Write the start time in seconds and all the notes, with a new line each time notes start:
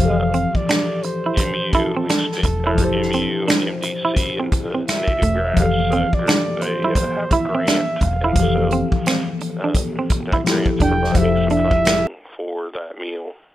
Already playing: F3
0.00 F1 E3 G4 F5
0.05 A4
0.34 C4, closed hi-hat
0.55 D5, kick
0.69 D4, finger snap, snare, closed hi-hat
1.03 C5, muted clean electric guitar stroke, closed hi-hat
1.26 E4
1.37 muted clean electric guitar stroke, kick, closed hi-hat
1.73 E4 A4, kick, closed hi-hat
1.97 C4
2.09 D4, finger snap, snare, closed hi-hat
2.32 snare
2.43 E1 A4, muted clean electric guitar stroke, kick, closed hi-hat
2.67 E4
2.75 F1 F3 E4, kick, closed hi-hat
2.81 G4 C5
3.02 snare
3.13 C4, closed hi-hat
3.48 D4, finger snap, snare, closed hi-hat
3.82 muted clean electric guitar stroke, closed hi-hat
4.05 E4
4.16 kick, closed hi-hat
4.40 C4
4.52 muted clean electric guitar stroke, kick, closed hi-hat
4.74 C4
4.88 E5, finger snap, snare, closed hi-hat
5.08 kick
5.22 E1 A3, kick, closed hi-hat
5.54 F1 E3 F3, kick, closed hi-hat, muted conga, low conga
5.58 G4 F5
5.63 A4
5.79 high conga
5.91 C4, closed hi-hat, muted conga
6.13 D5, kick
6.26 D4, finger snap, snare, closed hi-hat, muted conga
6.48 high conga
6.61 C5, muted clean electric guitar stroke, closed hi-hat
6.83 E4, low conga
6.95 muted clean electric guitar stroke, kick, closed hi-hat, muted conga, high conga
7.31 E4 E5, kick, closed hi-hat, high conga
7.55 C4
7.66 D4, finger snap, snare, closed hi-hat, muted conga, high conga
7.87 high conga
8.00 E1 F5, muted clean electric guitar stroke, kick, closed hi-hat, muted conga, low conga
8.24 E4
8.33 F1 E3 F3, kick, closed hi-hat, low conga
8.39 G4 A4
8.58 high conga
8.70 C4, closed hi-hat, muted conga
8.92 kick
9.06 C4, finger snap, snare, closed hi-hat
9.27 high conga
9.40 muted clean electric guitar stroke, closed hi-hat
9.64 D4
9.75 kick, closed hi-hat, muted conga, high conga
9.99 C4
10.10 muted clean electric guitar stroke, kick, closed hi-hat, high conga
10.32 E4, kick
10.44 F3 E4 G4, finger snap, snare, closed hi-hat, high conga
10.49 A4
10.66 kick, high conga
10.80 E1 D4 G5, kick, closed hi-hat, low conga
11.04 snare
11.12 F1 F3 E4, kick, closed hi-hat, muted conga, low conga
11.17 G4 E5
11.22 A4
11.37 high conga
11.50 D4 E5, closed hi-hat, muted conga
11.71 kick
11.84 finger snap, snare, closed hi-hat, muted conga